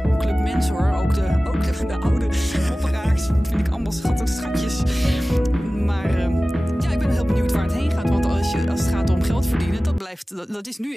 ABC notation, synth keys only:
X:1
M:4/4
L:1/8
Q:1/4=120
K:Bmix
V:1 name="Synth keys"
[CEA]6- [CEA] [CEA] | [CEG]8 | [B,DF]8 | [B,EG]8 |
[B,EG]8 |]